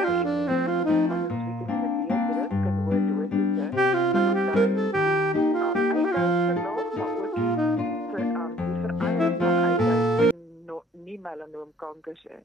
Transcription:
0.04 0.47 F2 soft
0.04 0.24 F4 medium
0.24 0.49 D4 medium
0.47 0.81 F3 soft
0.47 0.81 A3 soft
0.47 0.69 C4 medium
0.47 0.82 C4 soft
0.67 0.84 F4 medium
0.85 1.21 F3 soft
0.85 1.21 A3 soft
0.85 1.06 D#4 medium
0.89 1.22 C4 soft
1.08 1.27 F4 medium
1.30 1.68 A#2 medium
1.68 2.01 A#3 soft
1.68 2.01 C4 soft
1.68 2.02 D4 soft
2.09 2.42 A#3 soft
2.09 2.42 C4 soft
2.09 2.43 D4 soft
2.51 2.90 G2 medium
2.91 3.24 G3 soft
2.91 3.24 B3 soft
2.91 3.24 D4 soft
3.31 3.64 G3 soft
3.31 3.65 B3 soft
3.31 3.64 D4 soft
3.72 4.12 C3 soft
3.72 3.95 G4 medium
3.94 4.13 F4 medium
4.13 4.46 G3 soft
4.13 4.46 C4 soft
4.13 4.46 D#4 soft
4.13 4.33 F4 medium
4.34 4.53 G4 medium
4.54 4.87 G3 soft
4.54 4.87 C4 soft
4.54 4.86 D#4 soft
4.54 4.65 A#4 medium
4.74 4.92 A4 medium
4.93 5.34 D#3 soft
4.93 5.32 G4 medium
5.34 5.67 A#3 soft
5.34 5.52 D#4 medium
5.34 5.67 D#4 soft
5.34 5.68 G4 soft
5.53 5.73 F4 medium
5.74 6.07 A#3 soft
5.74 6.08 D#4 soft
5.74 5.93 G4 medium
5.74 6.08 G4 soft
5.94 6.06 D#4 medium
6.04 6.13 G4 medium
6.12 6.54 F4 medium
6.16 6.55 F3 medium
6.56 6.88 D#4 soft
6.56 6.88 F4 soft
6.56 6.89 A4 soft
6.77 6.84 A4 medium
6.85 6.89 A4 soft
6.90 6.98 A4 medium
6.96 7.29 D#4 soft
6.96 7.29 F4 soft
6.96 7.29 A4 soft
6.96 7.04 A4 soft
7.05 7.13 A4 medium
7.15 7.21 A4 medium
7.22 7.35 A4 medium
7.33 7.76 A#2 soft
7.33 7.55 F4 medium
7.57 7.75 D#4 medium
7.77 8.10 A#3 soft
7.77 7.83 D4 soft
7.77 8.10 D4 soft
7.77 8.11 F4 soft
7.83 7.91 D4 soft
7.92 7.98 D4 soft
7.98 8.06 D4 soft
8.08 8.13 D4 soft
8.14 8.51 A#3 soft
8.14 8.22 D4 soft
8.18 8.51 D4 soft
8.18 8.30 D4 soft
8.18 8.51 F4 soft
8.58 8.98 F2 medium
9.00 9.32 F3 soft
9.00 9.32 A3 soft
9.00 9.33 C4 soft
9.19 9.28 E4 medium
9.39 9.72 F3 soft
9.39 9.72 A3 soft
9.39 9.73 C4 soft
9.39 9.77 F4 medium
9.78 10.18 A#2 medium
9.78 10.20 A4 medium
10.18 10.31 F3 soft
10.18 10.31 A#3 soft
10.18 10.31 D4 soft
10.18 10.31 A#4 medium

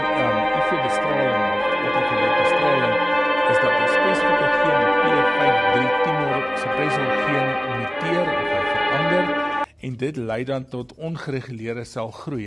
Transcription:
0.00 1.56 D#4 medium
0.00 1.56 G5 medium
0.05 1.57 G#1 medium
0.05 1.57 G#2 medium
0.05 4.68 C5 medium
1.59 3.14 F1 loud
1.59 3.14 F2 medium
1.59 6.29 D4 medium
1.59 3.10 G#5 medium
3.13 4.68 F#1 medium
3.13 4.68 F#2 medium
3.13 4.68 A5 medium
4.71 6.32 G1 medium
4.71 6.32 G2 medium
4.71 6.28 B4 medium
4.71 6.28 G5 medium
6.31 7.95 G#1 medium
6.31 7.96 G#2 medium
6.31 7.91 C4 medium
6.31 7.91 G4 medium
6.31 7.91 D#5 medium
7.94 9.64 F1 medium
7.94 9.64 F2 medium
7.94 9.64 D4 medium
7.94 9.64 G#4 medium
7.94 9.64 D5 medium

